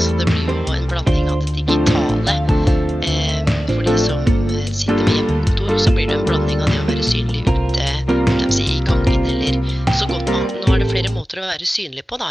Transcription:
Already playing: E2 G3 A3 C4 E4 A4
0.09 closed hi-hat
0.27 snare, closed hi-hat
0.48 C4 G4 C5, closed hi-hat
0.67 C2, closed hi-hat
0.88 muted clean electric guitar stroke, closed hi-hat
1.06 D2 D4 F4 C5, kick, closed hi-hat
1.29 closed hi-hat
1.47 closed hi-hat
1.68 F3 A3 C4 D4 F4 A4 C5, closed hi-hat
1.87 snare, closed hi-hat
2.09 A1, closed hi-hat
2.27 D2 F5, closed hi-hat
2.47 F3 A3 C4 D4 A4 A5, kick, closed hi-hat
2.66 D4 F4 C5 F5, kick, closed hi-hat
2.89 closed hi-hat
3.07 D2, closed hi-hat
3.29 E5, closed hi-hat
3.47 D5, snare, closed hi-hat
3.68 A1 D4 F4 C5 D5, closed hi-hat
3.86 F3 A3 C4 D4 A4, closed hi-hat
4.08 C2, muted clean electric guitar stroke, closed hi-hat
4.27 G1 A#3 F4 A4, kick, closed hi-hat
4.49 closed hi-hat
4.67 closed hi-hat
4.88 G3 A#3 D4 F4 A4, closed hi-hat
5.07 snare, closed hi-hat
5.29 D2, closed hi-hat
5.47 G1, kick, closed hi-hat
5.68 G3 A#3 D4 F4 A4, closed hi-hat
5.86 A#3 F4 A4, kick, closed hi-hat
6.08 G3 A#3 D4 F4 A4, closed hi-hat
6.25 D2 G3 A#3 D4 F4 A4, closed hi-hat
6.49 closed hi-hat
6.67 snare, closed hi-hat
6.88 A#3 F4 A4, closed hi-hat
7.07 A#1, closed hi-hat
7.29 muted clean electric guitar stroke, closed hi-hat
7.47 C2 C4 F4 A#4, kick, closed hi-hat
7.69 closed hi-hat
7.87 closed hi-hat
8.08 G3 A#3 C4 F4 A#4, closed hi-hat
8.27 snare, closed hi-hat
8.49 G1, closed hi-hat
8.67 C2, closed hi-hat
8.87 G3 A#3 C4 F4 A#4, kick, closed hi-hat
9.07 C4 F4 A#4, kick, closed hi-hat
9.29 closed hi-hat
9.47 C2, closed hi-hat
9.69 closed hi-hat
9.87 G5, snare, closed hi-hat
10.09 C4 F4 A#4 F5, closed hi-hat
10.26 G3 A#3 C4 F4 A#4 D5, closed hi-hat
10.49 muted clean electric guitar stroke, closed hi-hat
10.67 A1 C4 G4 A4, kick, closed hi-hat
10.89 closed hi-hat
11.07 closed hi-hat

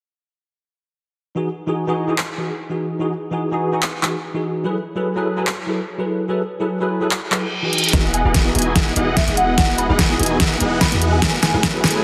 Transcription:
1.35 E3 D#4 F#4 G#4
1.66 E3 D#4 F#4 G#4
1.87 E3 D#4 F#4 G#4
2.07 E3 D#4 F#4 G#4
2.18 clap
2.37 E3 D#4 F#4 G#4
2.69 E3 D#4 F#4 G#4
2.99 E3 D#4 F#4 G#4
3.31 E3 D#4 F#4 G#4
3.51 E3 D#4 F#4 G#4
3.72 E3 D#4 F#4 G#4
3.82 clap
4.02 E3 D#4 F#4 G#4, clap
4.34 E3 D#4 F#4 G#4
4.64 F#3 E4 G#4 A4 B4
4.95 F#3 E4 G#4 A4 B4
5.16 F#3 E4 G#4 A4 B4
5.36 F#3 E4 G#4 A4 B4
5.47 clap
5.66 F#3 E4 G#4 A4 B4
5.98 F#3 E4 G#4 A4 B4
6.28 F#3 E4 G#4 A4 B4
6.59 F#3 E4 G#4 A4 B4
6.80 F#3 E4 G#4 A4 B4
7.00 F#3 E4 G#4 A4 B4
7.11 clap, reverse cymbal
7.31 F#3 E4 G#4 A4 B4, clap
7.62 E3 D#4 F#4 G#4
7.73 closed hi-hat
7.78 closed hi-hat
7.84 closed hi-hat
7.89 E3, closed hi-hat
7.93 E1 E3 G#3 B3 D#4 E4 F#4 G#4 D#5 F#5, kick, snare, closed hi-hat, riser
8.14 G#5, closed hi-hat
8.24 E1 E3 B3 D#4 E4 F#4 G#4 D#5 F#5
8.34 kick, snare, closed hi-hat
8.44 E3 D#4 F#4 G#4
8.55 E1 B3 E4 G#4 D#5 G#5, closed hi-hat
8.59 closed hi-hat
8.62 E3 D#4, closed hi-hat
8.66 F#4 G#4
8.76 E1 B3 E4 G#4 D#5 F#5, kick, snare, closed hi-hat
8.95 E1 E3 B3 D#4 E4 F#4 G#4 D#5 F#5, closed hi-hat
9.17 E5, kick, snare, closed hi-hat
9.27 E1 E3 B3 D#4 E4 F#4 G#4 D#5 F#5, closed hi-hat
9.37 F#5, closed hi-hat
9.57 E1 E3 B3 D#4 E4 F#4 G#4 D#5 F#5, kick, snare, closed hi-hat
9.78 B5, closed hi-hat
9.88 E1 E3 B3 D#4 E4 F#4 G#4 D#5 F#5 B5
9.99 kick, snare, closed hi-hat
10.09 E3 D#4 F#4 G#4
10.19 E1 B3 E4 G#4 D#5 G#5, closed hi-hat
10.23 closed hi-hat
10.26 E3 D#4, closed hi-hat
10.31 F#4 G#4
10.40 E1 B3 E4 G#4 D#5 F#5, kick, snare, closed hi-hat
10.59 E1 E3 B3 D#4 E4 F#4 G#4 D#5 F#5, closed hi-hat
10.81 B5, kick, snare, closed hi-hat
10.91 E2 E3 B3 D#4 E4 F#4 G#4 D#5 F#5, closed hi-hat
11.02 closed hi-hat
11.13 G#5
11.21 F#1 F#3 A3 B3 E4 G#4 B4 F#5 G#5, kick, snare, closed hi-hat
11.43 G#5, snare, closed hi-hat
11.53 F#1 F#3 A3 E4 G#4 A4 B4 F#5
11.63 kick, snare, closed hi-hat
11.73 F#3 E4 G#4 A4 B4
11.84 F#1 A3 E4 G#4 B4 G#5, snare, closed hi-hat
11.87 closed hi-hat
11.91 F#3 E4, closed hi-hat
11.95 G#4 A4 B4

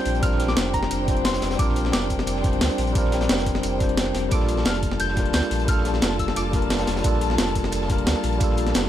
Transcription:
Already playing: G3 C4 D4 F4 A#4 C5 G5 G6
0.05 A#1, closed hi-hat, open hi-hat
0.15 closed hi-hat
0.20 G3 C4 D4 F6, kick, closed hi-hat, ride bell
0.24 F4 A#4
0.31 snare
0.40 snare, closed hi-hat
0.48 D6, snare
0.57 F1, snare, closed hi-hat, ride bell
0.73 A#5, kick, closed hi-hat
0.82 snare
0.91 F1, closed hi-hat, ride bell
1.05 G3 C4 D4, kick, snare, closed hi-hat
1.09 F4 C5
1.17 closed hi-hat
1.24 C6, snare, closed hi-hat, ride bell
1.33 snare, closed hi-hat
1.41 F1, snare, closed hi-hat, open hi-hat
1.51 snare, closed hi-hat
1.56 A#1 G3 C4 D4 D6, kick, closed hi-hat, ride bell
1.61 F4 A#4
1.68 snare
1.76 closed hi-hat
1.85 snare
1.92 F1 D6, snare, closed hi-hat, ride bell
2.02 closed hi-hat
2.10 kick, closed hi-hat
2.19 snare
2.27 closed hi-hat, ride bell
2.35 snare
2.41 G3 C4 D4, kick, snare, closed hi-hat
2.46 F4 C5
2.53 closed hi-hat
2.61 D2, snare, closed hi-hat, ride bell
2.70 closed hi-hat
2.78 A#1, closed hi-hat, open hi-hat
2.87 closed hi-hat
2.92 G3 C4 D4, kick, closed hi-hat, ride bell
2.97 F4 A#4
3.05 snare
3.12 snare, closed hi-hat
3.21 snare, closed hi-hat
3.29 F1, snare, closed hi-hat, ride bell
3.38 snare, closed hi-hat
3.46 kick, closed hi-hat
3.55 snare
3.63 F1, closed hi-hat, ride bell
3.78 G3 C4 D4, kick, snare, closed hi-hat
3.82 F4 C5
3.89 closed hi-hat
3.97 snare, closed hi-hat, ride bell
4.15 F1, snare, closed hi-hat, open hi-hat
4.29 A#1 G3 A#3 D4 F4 A5 D6, kick, closed hi-hat, ride bell
4.33 F4 A4
4.40 snare
4.48 closed hi-hat
4.57 snare
4.65 F1 F6, snare, closed hi-hat, ride bell
4.75 closed hi-hat
4.83 kick, closed hi-hat
4.92 snare
5.00 G6, closed hi-hat, ride bell
5.08 snare
5.14 G3 A#3 D4, kick, snare, closed hi-hat
5.18 F4 A#4
5.26 closed hi-hat
5.33 D2 G6, snare, closed hi-hat, ride bell
5.42 closed hi-hat
5.51 A#1, closed hi-hat, open hi-hat
5.59 closed hi-hat
5.65 G3 A#3 D4 F6, kick, closed hi-hat, ride bell
5.69 F4 A4
5.78 snare
5.85 snare, closed hi-hat
5.93 snare
6.02 F1, snare, closed hi-hat, ride bell
6.19 E6, kick, closed hi-hat
6.28 snare
6.36 F1 D6, closed hi-hat, ride bell
6.50 G3 A#3 D4, kick, snare, closed hi-hat
6.55 F4 A#4
6.62 closed hi-hat
6.70 snare, closed hi-hat, ride bell
6.79 snare, closed hi-hat
6.87 F1, snare, closed hi-hat, open hi-hat
6.96 snare, closed hi-hat
7.02 A#1 G3 A#3 D4, kick, closed hi-hat, ride bell
7.06 F4 A4
7.13 snare
7.21 closed hi-hat
7.30 snare
7.38 F1, snare, closed hi-hat, ride bell
7.47 closed hi-hat
7.55 kick, closed hi-hat
7.64 snare
7.72 closed hi-hat, ride bell
7.81 snare
7.87 G3 A#3 D4, kick, snare, closed hi-hat
7.91 F4 A#4
7.98 closed hi-hat
8.07 D2, snare, closed hi-hat, ride bell
8.15 closed hi-hat
8.23 A#1, closed hi-hat, open hi-hat
8.32 closed hi-hat
8.38 G3 A#3 D4, kick, closed hi-hat, ride bell
8.42 F4 A4
8.50 snare
8.57 closed hi-hat
8.67 snare, closed hi-hat
8.74 F1, snare, closed hi-hat, ride bell

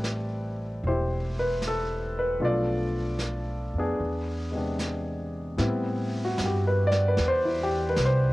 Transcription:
Already playing: A1 G3 A3 C4 E4 G4 B4 D5
0.04 snare, hi-hat pedal
0.84 E1 C5, brush sweep
0.88 E4 G4
1.39 B4
1.62 snare, hi-hat pedal
1.68 A4
2.19 B4
2.40 B1 F3 A3 B3 D4 F4 A4, brush sweep
2.45 D5
3.19 snare, hi-hat pedal
3.74 F2
3.78 B3 D4 G#4
3.99 E2, brush sweep
4.52 C3 G#3 B3
4.57 D4
4.79 snare, hi-hat pedal
5.57 A2 G3 B3 C4 E4, brush sweep, snare
6.25 F#4
6.38 G2, snare, hi-hat pedal
6.46 G4
6.67 B4
6.87 D5
6.92 snare
7.08 B4
7.17 E2, brush sweep, snare
7.28 C5
7.45 E4
7.63 G4
7.89 B4
7.96 C2, snare, hi-hat pedal
8.05 C5

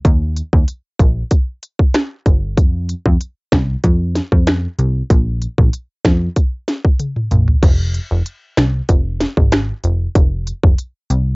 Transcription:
0.05 D#2, kick, closed hi-hat
0.36 closed hi-hat
0.53 D#2, kick
0.68 closed hi-hat
0.99 A#1, kick, closed hi-hat
1.31 kick, closed hi-hat
1.63 closed hi-hat
1.79 kick
1.94 finger snap, cross-stick, snare, closed hi-hat
2.26 G1, kick, closed hi-hat
2.57 F2, kick, closed hi-hat
2.89 closed hi-hat
3.06 F2, kick
3.21 closed hi-hat
3.52 C2, finger snap, kick, snare, closed hi-hat
3.84 F2, kick, closed hi-hat
4.15 snare, closed hi-hat
4.32 F2, kick
4.47 finger snap, cross-stick, snare, closed hi-hat
4.79 C2, closed hi-hat
5.10 A#1, kick, closed hi-hat
5.42 closed hi-hat
5.58 A#1, kick
5.73 closed hi-hat
6.05 F2, finger snap, kick, snare, closed hi-hat
6.36 kick, closed hi-hat
6.68 snare, closed hi-hat
6.85 kick
6.99 closed hi-hat, high tom
7.16 mid tom
7.31 A#1, closed hi-hat, mid tom
7.48 floor tom
7.63 F1, kick, closed hi-hat, crash
7.94 closed hi-hat
8.11 F1
8.26 closed hi-hat
8.57 C2, finger snap, snare, closed hi-hat
8.89 F1, kick, closed hi-hat
9.20 snare, closed hi-hat
9.37 G#1, kick
9.52 finger snap, cross-stick, snare, closed hi-hat
9.84 F1, closed hi-hat
10.15 F1, kick, closed hi-hat
10.47 closed hi-hat
10.63 F1, kick
10.78 closed hi-hat
11.10 C2, closed hi-hat

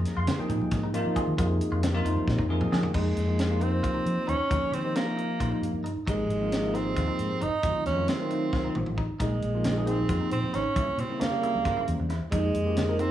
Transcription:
Already playing: C3 F3 A#3 D#4 G#4 A#5
0.05 snare, closed hi-hat, low conga
0.16 F2 F4 C6
0.27 snare, closed hi-hat, low conga
0.38 C3 F3 A#3 D#4 G#4 G5, muted fingered electric bass stroke
0.49 A#2 D#4, closed hi-hat, low conga
0.61 high conga
0.71 G#2, kick, snare, closed hi-hat
0.83 D#4
0.94 C3 F3 A#3 D#4 F4, closed hi-hat
1.05 F3
1.16 G#4, kick, closed hi-hat
1.27 D#3
1.38 F2 C3 F3 A#3 D#4 F4 G#4, kick, closed hi-hat, high conga, low conga
1.61 closed hi-hat, low conga
1.71 F2 F4, low conga
1.83 snare, closed hi-hat, low conga
1.94 C3 F3 A#3 D#4 F4, low conga
2.05 F2 D#4, closed hi-hat
2.16 high conga
2.28 A#2, kick, snare
2.39 F2 D#4, kick
2.49 C3 F3 A#3 D#4 G#4, low conga
2.61 mid tom, high conga
2.72 F3 G#4, snare, low conga
2.83 floor tom, low conga
2.94 F2 C3 F3 G#3 A#3 D#4 G4, kick, crash
3.16 F2, snare, closed hi-hat
3.27 C3 F3 A#3 D#4 F4
3.39 snare, closed hi-hat
3.50 C3 F3 A#3 D#4 F4
3.61 C4 D#4, closed hi-hat
3.83 C2 F4, kick, closed hi-hat
3.94 D#4, muted fingered electric bass stroke
4.06 F3, closed hi-hat
4.17 muted fingered electric bass stroke
4.27 D#2 C#4 D#4, closed hi-hat
4.49 D#2 C3 F3 A#3 D#4 G4, kick, closed hi-hat
4.72 D#3 C4, closed hi-hat
4.84 C3 F3 A#3 D#4 G4
4.95 A#3, snare, closed hi-hat
5.06 C3 F3 A#3 D#4 A#4
5.17 D#4, closed hi-hat
5.40 A#1 F4, kick, closed hi-hat
5.50 D#4
5.62 G2, closed hi-hat
5.73 G2
5.84 D#4, closed hi-hat
5.96 muted fingered electric bass stroke
6.07 G#1 C3 F3 G#3 A#3 D#4 G4, kick, closed hi-hat
6.29 G#1, closed hi-hat
6.41 C3 F3 A#3 D#4 A#4
6.52 snare, closed hi-hat
6.62 C3 F3 A#3 D#4 G#4
6.74 C4 D#4, snare, closed hi-hat
6.96 D#2 F4, kick, snare, closed hi-hat
7.08 D#4, muted fingered electric bass stroke
7.19 G#2, closed hi-hat
7.31 muted fingered electric bass stroke
7.41 G1 D#4, closed hi-hat
7.53 muted fingered electric bass stroke
7.63 F1 D#3 F#3 A3 C4 D#4 F4, kick, closed hi-hat
7.86 F2 C#4, snare, closed hi-hat
7.96 D#3 F#3 A3 C4 F4
8.08 C4, snare, closed hi-hat
8.19 D#3 F#3 A3 C4 F4
8.30 D#4, closed hi-hat
8.53 C2 F4, kick, snare
8.64 D#4
8.75 A1, mid tom
8.86 A1, mid tom
8.98 D#4, kick
9.10 muted fingered electric bass stroke
9.20 A#1 C3 F3 G#3 A#3 D#4 G#4, kick, closed hi-hat, high conga
9.42 A#1, closed hi-hat
9.54 C3 F3 A#3 D#4 F4
9.64 snare, closed hi-hat, low conga
9.76 C3 F3 A#3 D#4 G#4
9.87 C4 D#4, closed hi-hat
9.98 high conga
10.09 F2 F4, kick, closed hi-hat
10.21 D#4, muted fingered electric bass stroke
10.31 A#2 C4, closed hi-hat
10.43 muted fingered electric bass stroke, low conga
10.54 G#1 C#4 D#4, snare, closed hi-hat
10.65 muted fingered electric bass stroke
10.76 C2 C#3 G3 A#3 C4 E4, kick, closed hi-hat, high conga
10.87 muted fingered electric bass stroke
10.97 C3 C4, closed hi-hat
11.09 C#3 G3 A#3 C4 E4
11.21 A#3, snare, closed hi-hat, low conga
11.31 C#3 G3 A#3 C4 G4
11.43 E4, closed hi-hat, low conga
11.55 high conga
11.65 G2 F4, kick, snare, closed hi-hat
11.77 E4
11.87 E2 C5, closed hi-hat
11.99 E2, low conga
12.10 E4, snare, closed hi-hat
12.21 muted fingered electric bass stroke
12.31 F2 C3 F3 G#3 A#3 D#4 G4, kick, closed hi-hat, high conga
12.54 F2, closed hi-hat
12.65 C3 F3 A#3 D#4 G4
12.77 snare, closed hi-hat, low conga
12.88 C3 F3 A#3 D#4 A#4
12.99 C4 D#4, closed hi-hat

